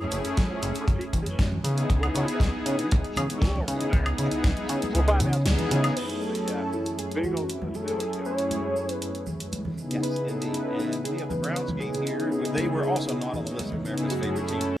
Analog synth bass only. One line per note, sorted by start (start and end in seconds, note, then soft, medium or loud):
0.11 0.21 F#1 medium
0.25 0.35 F#2 soft
0.37 0.47 F#2 medium
0.62 0.72 F#1 loud
0.88 0.98 F#2 medium
1.13 1.23 F#1 medium
1.26 1.36 F#2 soft
1.39 1.58 F#2 medium
1.64 1.84 C#3 medium
1.90 2.09 C#2 loud
2.15 2.25 C#3 medium
2.40 2.50 C#2 medium
2.66 2.76 C#3 loud
2.92 3.02 C#2 medium
3.17 3.27 C#3 medium
3.42 3.61 C#2 medium
3.68 3.87 C#3 medium
3.93 4.13 C#2 loud
4.19 4.28 C#3 medium
4.31 4.41 C#2 soft
4.44 4.54 C#2 medium
4.69 4.79 C#3 loud
4.95 5.22 C#2 medium
5.20 5.47 C#3 medium
5.45 5.55 C#2 loud
5.71 5.91 C#3 loud